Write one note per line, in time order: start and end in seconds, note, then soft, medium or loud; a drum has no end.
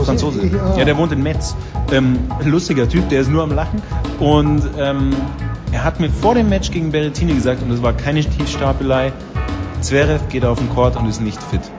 0.00 muted clean electric guitar stroke soft
0.13 0.24 F2 medium
0.13 muted clean electric guitar stroke soft
0.13 closed hi-hat medium
0.25 muted clean electric guitar stroke soft
0.25 closed hi-hat medium
0.40 0.52 E2 medium
0.40 muted clean electric guitar stroke soft
0.40 closed hi-hat soft
0.53 0.68 B1 loud
0.53 0.69 F3 medium
0.53 0.68 B3 medium
0.53 0.67 E4 loud
0.53 0.67 G#4 medium
0.53 closed hi-hat medium
0.67 0.78 C#2 medium
0.67 muted clean electric guitar stroke soft
0.67 kick medium
0.67 closed hi-hat soft
0.79 0.93 G#1 loud
0.79 muted clean electric guitar stroke soft
0.79 snare loud
0.79 closed hi-hat medium
0.94 1.07 F3 medium
0.94 1.08 B3 medium
0.94 1.08 E4 loud
0.94 1.08 G#4 medium
0.94 closed hi-hat medium
1.06 1.23 F1 medium
1.06 muted clean electric guitar stroke soft
1.06 closed hi-hat medium
1.22 1.33 E1 medium
1.22 muted clean electric guitar stroke soft
1.22 closed hi-hat soft
1.34 1.57 F#1 medium
1.34 1.51 A3 medium
1.34 1.51 B3 medium
1.34 1.51 E4 medium
1.34 1.52 G#4 medium
1.34 kick loud
1.34 closed hi-hat medium
1.49 closed hi-hat medium
1.61 muted clean electric guitar stroke soft
1.61 closed hi-hat medium
1.75 1.86 A1 loud
1.75 1.87 A3 medium
1.75 1.87 B3 medium
1.75 1.87 E4 medium
1.75 1.87 G#4 medium
1.75 kick medium
1.75 closed hi-hat soft
1.88 muted clean electric guitar stroke soft
1.88 snare loud
1.88 closed hi-hat medium
2.03 2.14 B1 medium
2.03 muted clean electric guitar stroke soft
2.03 closed hi-hat soft
2.15 kick medium
2.15 closed hi-hat medium
2.30 2.41 A1 medium
2.30 2.41 A3 medium
2.30 2.41 B3 medium
2.30 2.42 E4 medium
2.30 2.42 G#4 medium
2.30 closed hi-hat medium
2.42 muted clean electric guitar stroke soft
2.42 closed hi-hat medium
2.57 closed hi-hat soft
2.69 2.83 A3 medium
2.69 2.84 B3 medium
2.69 2.84 E4 medium
2.69 2.83 G#4 medium
2.69 closed hi-hat medium
2.84 muted clean electric guitar stroke soft
2.84 kick medium
2.84 closed hi-hat medium
2.96 3.09 C#2 medium
2.96 3.14 A3 medium
2.96 3.11 B3 loud
2.96 3.11 E4 medium
2.96 3.10 G#4 loud
2.96 snare loud
2.96 closed hi-hat medium
3.12 muted clean electric guitar stroke medium
3.12 closed hi-hat medium
3.23 3.35 E1 medium
3.23 3.37 A3 medium
3.23 3.38 B3 medium
3.23 3.38 E4 medium
3.23 3.38 G#4 medium
3.23 closed hi-hat medium
3.39 muted clean electric guitar stroke soft
3.39 closed hi-hat soft
3.50 3.73 F#1 loud
3.50 3.67 A3 medium
3.50 3.68 B3 loud
3.50 3.68 E4 loud
3.50 3.68 G#4 loud
3.50 kick loud
3.50 closed hi-hat medium
3.66 closed hi-hat medium
3.77 muted clean electric guitar stroke soft
3.77 closed hi-hat medium
3.91 4.02 A1 medium
3.91 4.03 A3 soft
3.91 4.04 B3 soft
3.91 4.04 E4 medium
3.91 4.04 G#4 medium
3.91 kick medium
3.91 closed hi-hat medium
4.04 muted clean electric guitar stroke soft
4.04 snare loud
4.04 closed hi-hat medium
4.19 4.30 B1 medium
4.19 muted clean electric guitar stroke soft
4.19 closed hi-hat soft
4.32 kick medium
4.32 closed hi-hat medium
4.46 4.57 A1 medium
4.46 4.58 A3 medium
4.46 4.58 B3 medium
4.46 4.58 E4 medium
4.46 4.58 G#4 medium
4.46 closed hi-hat medium
4.58 muted clean electric guitar stroke soft
4.58 kick medium
4.58 closed hi-hat medium
4.73 muted clean electric guitar stroke soft
4.73 closed hi-hat medium
4.85 5.03 A3 medium
4.85 5.01 B3 medium
4.85 5.01 E4 medium
4.85 5.00 G#4 medium
4.85 closed hi-hat medium
4.99 muted clean electric guitar stroke soft
4.99 kick medium
4.99 closed hi-hat medium
5.12 5.25 C#2 medium
5.12 5.30 A3 medium
5.12 5.28 B3 medium
5.12 5.28 E4 loud
5.12 snare loud
5.12 closed hi-hat medium
5.16 5.27 G#4 loud
5.28 muted clean electric guitar stroke soft
5.28 closed hi-hat medium
5.39 5.52 A1 medium
5.39 5.54 A3 medium
5.39 5.54 B3 medium
5.39 5.54 E4 medium
5.39 5.53 G#4 medium
5.39 closed hi-hat medium
5.54 muted clean electric guitar stroke soft
5.54 closed hi-hat medium
5.67 5.90 B1 medium
5.67 kick loud
5.67 closed hi-hat medium
5.83 closed hi-hat soft
5.95 closed hi-hat medium
6.08 6.19 C#2 loud
6.08 kick medium
6.08 closed hi-hat soft
6.22 snare loud
6.22 closed hi-hat medium
6.37 6.47 D#2 medium
6.37 closed hi-hat medium
6.49 kick medium
6.49 closed hi-hat medium
6.64 6.74 C#2 medium
6.64 closed hi-hat medium
6.76 closed hi-hat medium
6.91 closed hi-hat soft
7.03 closed hi-hat medium
7.18 kick medium
7.18 closed hi-hat soft
7.30 7.43 F#2 medium
7.30 snare loud
7.30 closed hi-hat medium
7.46 closed hi-hat medium
7.57 7.70 A1 medium
7.57 closed hi-hat medium
7.73 closed hi-hat soft
7.85 8.07 B1 medium
7.85 kick loud
7.85 closed hi-hat medium
8.00 closed hi-hat soft
8.12 closed hi-hat medium
8.26 8.37 C#2 loud
8.26 kick medium
8.26 closed hi-hat medium
8.40 snare loud
8.40 closed hi-hat medium
8.54 8.64 D#2 medium
8.54 8.63 A3 medium
8.54 8.62 D#4 medium
8.54 8.63 F#4 loud
8.54 8.63 A4 loud
8.54 closed hi-hat soft
8.66 kick medium
8.66 open hi-hat medium
8.81 8.91 C#2 medium
8.81 closed hi-hat medium
8.93 9.03 A3 medium
8.93 9.03 D#4 medium
8.93 9.03 F#4 medium
8.93 9.03 A4 medium
8.93 closed hi-hat medium
9.08 closed hi-hat medium
9.20 closed hi-hat medium
9.35 9.73 A3 medium
9.35 9.74 D#4 loud
9.35 9.74 F#4 loud
9.35 9.73 A4 loud
9.35 kick medium
9.35 closed hi-hat soft
9.48 9.60 F#2 medium
9.48 snare loud
9.48 closed hi-hat medium
9.63 closed hi-hat medium
9.75 9.87 E1 medium
9.75 closed hi-hat medium
9.90 closed hi-hat medium
10.01 10.24 F#1 medium
10.01 10.18 A3 loud
10.01 10.18 B3 medium
10.01 10.19 E4 loud
10.01 10.19 G#4 loud
10.01 kick loud
10.01 closed hi-hat loud
10.18 closed hi-hat soft
10.28 muted clean electric guitar stroke soft
10.28 closed hi-hat medium
10.42 10.54 A1 loud
10.42 10.54 A3 medium
10.42 10.55 B3 medium
10.42 10.55 E4 medium
10.42 10.54 G#4 medium
10.42 kick medium
10.42 closed hi-hat medium
10.56 muted clean electric guitar stroke soft
10.56 snare loud
10.56 closed hi-hat medium
10.70 10.81 B1 medium
10.70 muted clean electric guitar stroke soft
10.70 closed hi-hat soft
10.84 kick medium
10.84 closed hi-hat medium
10.96 11.08 A1 medium
10.96 11.09 A3 medium
10.96 11.09 B3 medium
10.96 11.09 E4 medium
10.96 11.09 G#4 medium
10.96 closed hi-hat medium
11.10 muted clean electric guitar stroke soft
11.10 closed hi-hat medium
11.26 closed hi-hat medium
11.37 11.50 A3 medium
11.37 11.51 B3 medium
11.37 11.51 E4 medium
11.37 11.51 G#4 medium
11.37 closed hi-hat medium
11.52 kick medium
11.52 closed hi-hat medium